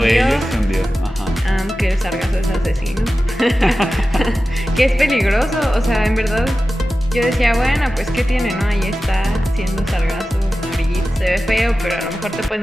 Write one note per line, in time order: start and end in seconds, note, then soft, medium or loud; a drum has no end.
0.10 12.48 E3 medium
0.10 0.18 E4 medium
0.10 kick loud
0.10 closed hi-hat loud
0.10 crash loud
0.10 sub drop medium
0.10 shaker medium
0.20 snare soft
0.20 closed hi-hat medium
0.31 cross-stick medium
0.31 open hi-hat loud
0.31 shaker medium
0.41 0.53 B2 medium
0.41 0.53 E3 medium
0.41 0.53 E4 loud
0.41 0.45 E4 medium
0.41 closed hi-hat soft
0.41 closed hi-hat medium
0.52 0.65 E1 loud
0.52 0.58 E4 loud
0.52 kick loud
0.52 snare loud
0.52 clap loud
0.52 closed hi-hat loud
0.52 shaker medium
0.63 closed hi-hat medium
0.73 0.80 E1 medium
0.73 0.84 B2 medium
0.73 0.84 E3 medium
0.73 0.84 E4 medium
0.73 open hi-hat medium
0.73 shaker medium
0.84 0.97 E1 loud
0.84 0.88 F4 medium
0.84 cross-stick medium
0.84 closed hi-hat soft
0.84 closed hi-hat medium
0.95 1.01 E4 medium
0.95 kick loud
0.95 closed hi-hat loud
0.95 shaker medium
1.05 1.12 E1 loud
1.05 closed hi-hat medium
1.16 open hi-hat loud
1.16 shaker medium
1.27 1.33 E1 medium
1.27 1.38 B2 medium
1.27 1.38 E3 medium
1.27 1.38 E4 loud
1.27 cross-stick medium
1.27 closed hi-hat medium
1.37 kick loud
1.37 snare loud
1.37 clap loud
1.37 closed hi-hat loud
1.37 shaker medium
1.48 1.54 E1 medium
1.48 1.52 F4 medium
1.48 closed hi-hat medium
1.58 open hi-hat medium
1.58 shaker medium
1.69 1.78 E5 loud
1.69 closed hi-hat medium
1.80 1.89 E4 medium
1.80 kick loud
1.80 closed hi-hat loud
1.80 shaker medium
1.91 snare soft
1.91 clap soft
1.91 closed hi-hat medium
2.00 cross-stick medium
2.00 open hi-hat loud
2.00 shaker medium
2.12 2.29 B2 medium
2.12 2.29 E3 medium
2.12 2.29 E4 medium
2.12 2.15 E4 medium
2.12 snare soft
2.12 closed hi-hat medium
2.22 2.35 E1 loud
2.22 2.28 E4 loud
2.22 kick loud
2.22 snare loud
2.22 clap loud
2.22 closed hi-hat loud
2.22 shaker medium
2.33 closed hi-hat medium
2.33 closed hi-hat soft
2.43 2.50 E1 medium
2.43 2.55 B2 medium
2.43 2.55 E3 medium
2.43 2.55 E4 medium
2.43 open hi-hat loud
2.43 shaker medium
2.54 2.67 E1 loud
2.54 2.58 F4 medium
2.54 cross-stick medium
2.54 closed hi-hat medium
2.65 2.71 E4 medium
2.65 kick loud
2.65 closed hi-hat loud
2.65 shaker medium
2.76 2.82 E1 loud
2.76 snare soft
2.76 closed hi-hat medium
2.86 open hi-hat loud
2.86 shaker medium
2.97 3.03 E1 medium
2.97 cross-stick medium
2.97 closed hi-hat medium
3.07 3.18 B2 loud
3.07 3.19 E3 medium
3.07 3.18 E4 loud
3.07 kick loud
3.07 snare loud
3.07 clap loud
3.07 closed hi-hat loud
3.07 shaker medium
3.18 3.25 E1 medium
3.18 3.22 F4 medium
3.18 closed hi-hat medium
3.29 cross-stick medium
3.29 open hi-hat loud
3.29 shaker medium
3.40 3.48 E5 loud
3.40 cross-stick medium
3.40 closed hi-hat medium
3.50 3.59 E4 medium
3.50 kick loud
3.50 closed hi-hat loud
3.50 shaker medium
3.60 snare soft
3.60 closed hi-hat medium
3.71 cross-stick medium
3.71 open hi-hat loud
3.71 shaker medium
3.82 3.93 B2 medium
3.82 3.93 E3 medium
3.82 3.86 E4 medium
3.82 3.93 E4 loud
3.82 closed hi-hat soft
3.82 closed hi-hat medium
3.92 4.06 E1 loud
3.92 3.98 E4 loud
3.92 kick loud
3.92 snare loud
3.92 clap loud
3.92 closed hi-hat loud
3.92 shaker medium
4.03 closed hi-hat medium
4.14 4.20 E1 medium
4.14 4.25 B2 medium
4.14 4.25 E3 medium
4.14 4.25 E4 medium
4.14 open hi-hat loud
4.14 shaker medium
4.25 4.37 E1 loud
4.25 4.28 F4 medium
4.25 cross-stick medium
4.25 closed hi-hat medium
4.25 closed hi-hat soft
4.35 4.41 E4 medium
4.35 kick loud
4.35 closed hi-hat loud
4.35 shaker medium
4.46 4.52 E1 loud
4.46 closed hi-hat medium
4.56 open hi-hat loud
4.56 shaker medium
4.67 4.74 E1 medium
4.67 4.78 B2 medium
4.67 4.78 E3 medium
4.67 4.78 E4 loud
4.67 cross-stick medium
4.67 closed hi-hat medium
4.77 kick loud
4.77 snare loud
4.77 clap loud
4.77 closed hi-hat medium
4.77 shaker medium
4.88 4.95 E1 medium
4.88 4.92 F4 medium
4.88 closed hi-hat medium
4.99 open hi-hat medium
4.99 shaker medium
5.10 5.18 E5 loud
5.10 closed hi-hat medium
5.20 5.29 E4 medium
5.20 kick loud
5.20 closed hi-hat medium
5.20 shaker medium
5.31 snare soft
5.31 clap soft
5.31 closed hi-hat soft
5.42 cross-stick medium
5.42 open hi-hat loud
5.42 shaker medium
5.52 5.70 B2 medium
5.52 5.70 E3 medium
5.52 5.56 E4 medium
5.52 5.70 E4 medium
5.52 snare soft
5.52 closed hi-hat medium
5.63 5.76 E1 loud
5.63 5.69 E4 loud
5.63 kick loud
5.63 snare loud
5.63 clap loud
5.63 closed hi-hat medium
5.63 shaker medium
5.74 closed hi-hat medium
5.74 closed hi-hat soft
5.84 5.91 E1 medium
5.84 5.95 B2 medium
5.84 5.95 E3 medium
5.84 5.95 E4 medium
5.84 open hi-hat loud
5.84 shaker medium
5.95 6.08 E1 loud
5.95 5.98 F4 medium
5.95 cross-stick medium
5.95 closed hi-hat medium
6.05 6.11 E4 medium
6.05 kick loud
6.05 closed hi-hat medium
6.05 shaker medium
6.16 6.23 E1 loud
6.16 snare soft
6.16 closed hi-hat medium
6.27 open hi-hat loud
6.27 shaker medium
6.37 6.44 E1 medium
6.37 cross-stick medium
6.37 closed hi-hat medium
6.48 6.59 B2 loud
6.48 6.59 E3 medium
6.48 6.59 E4 loud
6.48 6.57 B4 loud
6.48 kick loud
6.48 snare loud
6.48 clap loud
6.48 closed hi-hat medium
6.48 shaker medium
6.59 6.64 E5 medium
6.59 closed hi-hat medium
6.69 cross-stick medium
6.69 open hi-hat medium
6.69 shaker medium
6.80 6.86 G1 medium
6.80 6.89 C5 loud
6.80 cross-stick medium
6.80 closed hi-hat medium
6.90 6.99 E4 medium
6.90 kick loud
6.90 closed hi-hat medium
6.90 shaker medium
7.01 snare soft
7.01 closed hi-hat soft
7.11 cross-stick medium
7.11 open hi-hat loud
7.11 shaker medium
7.22 7.33 B2 loud
7.22 7.33 E3 medium
7.22 7.26 E4 medium
7.22 7.33 E4 loud
7.22 closed hi-hat soft
7.33 7.46 E1 loud
7.33 7.39 E4 loud
7.33 kick loud
7.33 snare loud
7.33 clap loud
7.33 closed hi-hat medium
7.33 shaker medium
7.44 closed hi-hat medium
7.54 7.61 E1 medium
7.54 7.65 B2 medium
7.54 7.65 E3 medium
7.54 7.65 E4 medium
7.54 open hi-hat loud
7.54 shaker medium
7.65 7.78 E1 loud
7.65 cross-stick medium
7.65 closed hi-hat soft
7.75 7.81 E4 medium
7.75 kick loud
7.75 closed hi-hat medium
7.75 shaker medium
7.86 7.93 E1 loud
7.86 closed hi-hat medium
7.97 open hi-hat loud
7.97 shaker medium
8.07 8.14 E1 medium
8.07 8.18 B2 medium
8.07 8.18 E3 medium
8.07 8.18 E4 loud
8.07 cross-stick medium
8.07 closed hi-hat medium
8.18 kick loud
8.18 snare loud
8.18 clap loud
8.18 closed hi-hat medium
8.18 shaker medium
8.29 8.35 E1 medium
8.29 8.32 F4 medium
8.29 closed hi-hat medium
8.39 8.43 F4 medium
8.39 open hi-hat medium
8.39 shaker medium
8.50 8.59 E5 loud
8.50 closed hi-hat medium
8.61 8.69 E4 medium
8.61 kick loud
8.61 closed hi-hat medium
8.61 shaker medium
8.71 snare soft
8.71 clap soft
8.71 closed hi-hat soft
8.82 cross-stick medium
8.82 open hi-hat loud
8.82 shaker medium
8.93 9.10 B2 medium
8.93 9.10 E3 medium
8.93 9.10 E4 medium
8.93 8.96 E4 medium
8.93 snare soft
8.93 closed hi-hat soft
9.03 9.16 E1 loud
9.03 9.09 E4 loud
9.03 kick loud
9.03 snare loud
9.03 clap loud
9.03 closed hi-hat medium
9.03 shaker medium
9.14 closed hi-hat medium
9.14 closed hi-hat soft
9.24 9.31 E1 medium
9.24 9.36 B2 medium
9.24 9.36 E3 medium
9.24 9.36 E4 medium
9.24 open hi-hat medium
9.24 shaker medium
9.35 9.48 E1 loud
9.35 cross-stick loud
9.35 closed hi-hat soft
9.45 9.52 E4 medium
9.45 kick loud
9.45 closed hi-hat medium
9.45 shaker loud
9.56 9.63 E1 loud
9.56 snare soft
9.56 closed hi-hat soft
9.67 open hi-hat loud
9.67 shaker medium
9.78 9.84 E1 medium
9.78 cross-stick medium
9.78 closed hi-hat medium
9.88 9.99 B2 loud
9.88 9.99 E3 medium
9.88 9.99 E4 loud
9.88 kick loud
9.88 snare loud
9.88 clap loud
9.88 closed hi-hat medium
9.88 shaker medium
9.99 10.05 E1 loud
9.99 10.03 F4 medium
9.99 closed hi-hat medium
10.10 10.13 F4 medium
10.10 cross-stick medium
10.10 open hi-hat medium
10.10 shaker medium
10.20 10.29 E5 loud
10.20 cross-stick medium
10.20 closed hi-hat medium
10.31 10.40 E4 medium
10.31 kick loud
10.31 closed hi-hat medium
10.31 shaker loud
10.41 snare soft
10.41 closed hi-hat medium
10.52 cross-stick medium
10.52 open hi-hat loud
10.52 shaker medium
10.63 10.74 B2 medium
10.63 10.74 E3 medium
10.63 10.66 E4 medium
10.63 10.74 E4 loud
10.63 closed hi-hat soft
10.63 closed hi-hat medium
10.73 10.86 E1 loud
10.73 10.79 E4 loud
10.73 kick loud
10.73 snare loud
10.73 clap loud
10.73 closed hi-hat medium
10.73 shaker medium
10.84 closed hi-hat medium
10.95 11.01 E1 medium
10.95 11.06 B2 medium
10.95 11.06 E3 medium
10.95 11.06 E4 medium
10.95 open hi-hat medium
10.95 shaker medium
11.05 11.18 E1 loud
11.05 cross-stick medium
11.05 closed hi-hat soft
11.16 11.22 E4 medium
11.16 kick loud
11.16 closed hi-hat medium
11.16 shaker medium
11.27 11.33 E1 loud
11.27 closed hi-hat medium
11.37 open hi-hat loud
11.37 shaker medium
11.48 11.54 E1 medium
11.48 11.59 B2 medium
11.48 11.59 E3 medium
11.48 11.59 E4 loud
11.48 cross-stick medium
11.48 closed hi-hat medium
11.58 kick loud
11.58 snare loud
11.58 clap loud
11.58 closed hi-hat medium
11.58 shaker medium
11.69 11.76 E1 medium
11.69 11.73 F4 medium
11.69 closed hi-hat medium
11.79 11.83 F4 medium
11.79 open hi-hat medium
11.79 shaker medium
11.90 11.99 E5 loud
11.90 closed hi-hat medium
12.01 12.10 E4 medium
12.01 closed hi-hat medium
12.01 shaker medium
12.11 snare soft
12.11 clap soft
12.11 closed hi-hat medium
12.22 cross-stick medium
12.22 open hi-hat loud
12.22 shaker medium
12.33 12.48 B2 medium
12.33 12.48 E3 medium
12.33 12.37 E4 medium
12.33 12.48 E4 medium
12.33 snare medium
12.33 closed hi-hat medium
12.43 12.48 E1 loud
12.43 12.48 E4 loud
12.43 snare loud
12.43 clap loud
12.43 closed hi-hat loud
12.43 shaker medium